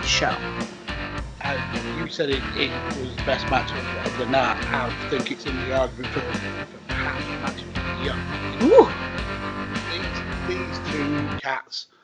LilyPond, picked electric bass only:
\new Staff \with { instrumentName = "Picked electric bass" } { \clef bass \time 4/4 \key f \major \tempo 4 = 105 c,8 bes,,8 r8 g,,8 r8 f,,8 bes,,8 r8 | d,,8 e,,8 d,,8 d,,4 f,,8 a,,8 d,,8 | bes,,8 g,,8 r8 f,,8 r8 d,,8 g,,8 r8 | f,,8 g,,8 f,,8 f,,4 g,,8 c,8 f,,8 |
g,,4 g,,8 f,,4. g,,4 | }